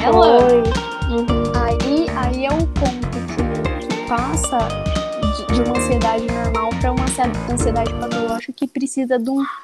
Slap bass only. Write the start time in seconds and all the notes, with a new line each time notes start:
Already playing: D2
0.24 muted slap bass stroke
0.40 A#1
1.29 G1
1.55 G1
1.98 muted slap bass stroke
2.08 D2
2.50 A#1
2.76 G1
3.02 F1
3.12 F2
3.29 E2
3.39 D#2
3.65 D#2
4.08 muted slap bass stroke
4.18 A#1
4.44 muted slap bass stroke
4.61 G1
5.49 D#2
5.76 D#2
6.19 muted slap bass stroke
6.28 A#1
6.71 F2
6.97 D#2
7.24 D2
7.34 A1
7.50 G#1
7.60 G1
7.86 G1
8.29 muted slap bass stroke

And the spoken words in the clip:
dela, uhum. aí, aí é o ponto que, que passa de, de uma ansiedade normal para uma ansiedade patológica que precisa de um,